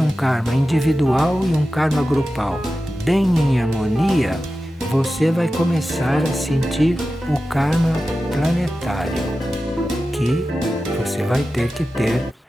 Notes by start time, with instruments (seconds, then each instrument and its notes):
0.09 tonewheel organ G2, kick, ride
0.45 tonewheel organ E2, hollow-body jazz guitar A#3 A#4, kick, snare, hi-hat pedal, ride
0.70 hollow-body jazz guitar A3 A4
0.81 tonewheel organ D2, kick, ride
1.06 hollow-body jazz guitar G3 G4
1.18 tonewheel organ C2, hollow-body jazz guitar E3 E4, kick, snare, hi-hat pedal, ride
1.42 snare, ride
1.54 tonewheel organ E2, kick, ride
1.91 tonewheel organ D2, hollow-body jazz guitar B3 B4, kick, snare, hi-hat pedal, ride
2.14 hollow-body jazz guitar A#3 A#4, ride
2.26 tonewheel organ B1, kick, ride
2.51 hollow-body jazz guitar G#3 G#4
2.64 tonewheel organ G#1, hollow-body jazz guitar E3 E4, kick, snare, hi-hat pedal, ride
2.87 ride
3.00 tonewheel organ A1, kick, ride
3.23 snare
3.36 tonewheel organ B1, hollow-body jazz guitar A#3 A#4, kick, snare, hi-hat pedal, ride
3.59 hollow-body jazz guitar A3 A4
3.72 tonewheel organ C2, kick, ride
3.96 hollow-body jazz guitar G3 G4
4.08 tonewheel organ D2, hollow-body jazz guitar E3 E4, kick, snare, hi-hat pedal, ride
4.31 snare
4.44 tonewheel organ E2, kick, ride
4.80 tonewheel organ F#2, hollow-body jazz guitar A#3 A#4, kick, snare, hi-hat pedal, ride
5.04 hollow-body jazz guitar C4 C5, ride
5.17 tonewheel organ A2, kick
5.41 hollow-body jazz guitar A3 A4
5.53 tonewheel organ F2, hollow-body jazz guitar C4 C5, kick, snare, hi-hat pedal, ride
5.76 ride
5.89 tonewheel organ D2 F3 C4 D4 E4 A4, hollow-body jazz guitar A#3 A#4, kick, ride
6.13 hollow-body jazz guitar C4 C5
6.25 tonewheel organ C2, kick, snare, hi-hat pedal, ride
6.48 hollow-body jazz guitar A3 A4
6.61 tonewheel organ A1 F3 C4 D4 E4 A4, hollow-body jazz guitar C4 C5, kick, ride
6.99 tonewheel organ F1, hollow-body jazz guitar A#3 A#4, kick, snare, hi-hat pedal, ride
7.22 hollow-body jazz guitar B3 B4
7.35 tonewheel organ G1, kick, ride
7.58 hollow-body jazz guitar G3 G4, snare
7.71 tonewheel organ A1, hollow-body jazz guitar B3 B4, kick, snare, hi-hat pedal, ride
7.84 snare
7.94 tonewheel organ G3 B3 D4 F4 A4, snare, ride
8.08 tonewheel organ B1, hollow-body jazz guitar A#3 A#4, kick, ride
8.30 hollow-body jazz guitar B3 B4, snare
8.44 tonewheel organ D2, kick, snare, hi-hat pedal, ride
8.67 hollow-body jazz guitar G3 G4, ride
8.81 tonewheel organ C2, hollow-body jazz guitar C4 C5, kick, ride
8.93 snare
9.04 tonewheel organ G3 C4 D4 E4 A4, snare
9.16 tonewheel organ B1, kick, snare, hi-hat pedal, ride
9.40 tonewheel organ G3 B3 C#4 E4 B4, snare
9.52 tonewheel organ A1, kick, ride
9.77 hollow-body jazz guitar E4
9.89 tonewheel organ C#2, hollow-body jazz guitar F4, kick, snare, hi-hat pedal, ride
10.14 hollow-body jazz guitar G#4
10.26 tonewheel organ D2, hollow-body jazz guitar A4, kick, ride
10.48 tonewheel organ F3 C4 D4 E4 A4, hollow-body jazz guitar C4
10.61 tonewheel organ A2, hollow-body jazz guitar E4, kick, snare, hi-hat pedal, ride
10.74 tonewheel organ F2
10.85 tonewheel organ D2 G3 B3 D4 F4 G4, hollow-body jazz guitar A4, ride
10.99 tonewheel organ G2, hollow-body jazz guitar B4, kick
11.21 hollow-body jazz guitar D5
11.34 tonewheel organ D2, hollow-body jazz guitar E5, kick, snare, hi-hat pedal, ride
11.58 hollow-body jazz guitar C#5, ride
11.70 tonewheel organ C2, hollow-body jazz guitar D5, kick, ride
11.95 tonewheel organ G3 C4 D4 E4 B4, hollow-body jazz guitar G4
12.07 tonewheel organ B1, kick, snare, hi-hat pedal, ride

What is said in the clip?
um karma individual e um karma grupal bem em harmonia, você vai começar a sentir o karma planetário, que você vai ter que ter